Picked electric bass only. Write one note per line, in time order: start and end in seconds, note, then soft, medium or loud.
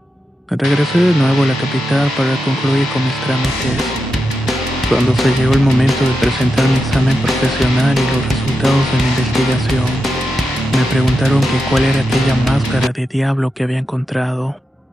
3.45 3.60 D1 medium
3.61 3.77 D1 medium
3.78 3.95 A#1 medium
3.96 4.12 D1 medium
4.13 4.30 D1 medium
4.31 4.47 D1 medium
4.47 4.80 F1 medium
4.84 4.99 D1 medium
4.99 5.16 D1 medium
5.17 5.34 A#1 medium
5.35 5.51 D1 medium
5.53 5.69 D1 medium
5.71 5.86 D1 medium
5.88 6.20 F1 medium
6.23 6.39 D1 loud
6.40 6.56 D1 medium
6.58 6.73 A#1 medium
6.75 6.91 D1 medium
6.93 7.08 D1 medium
7.10 7.25 D1 medium
7.27 7.59 F1 loud
7.62 7.77 D1 medium
7.79 7.95 D1 medium
7.96 8.11 A#1 medium
8.12 8.28 D1 medium
8.30 8.46 D1 medium
8.48 8.64 D1 medium
8.65 8.97 F1 medium
9.00 9.15 D1 medium
9.16 9.32 D1 medium
9.32 9.50 A#1 medium
9.51 9.68 D1 medium
9.70 9.85 D1 medium
9.85 10.02 D1 medium
10.02 10.35 F1 loud
10.39 10.54 D1 medium
10.55 10.72 D1 medium
10.72 10.89 A#1 medium
10.90 11.07 D1 medium
11.07 11.24 D1 medium
11.25 11.42 D1 medium
11.42 11.75 F1 loud
11.77 11.94 D1 medium
11.95 12.11 D1 medium
12.13 12.29 A#1 loud
12.30 12.46 D1 medium
12.47 12.64 D1 medium
12.65 12.81 D1 medium
12.83 12.87 F1 loud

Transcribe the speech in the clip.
Regresé de nuevo a la capital para concluir con mis trámites. Cuando se llegó el momento de presentar mi examen profesional y los resultados de mi investigación, me preguntaron que cuál era aquella máscara de diablo que había encontrado,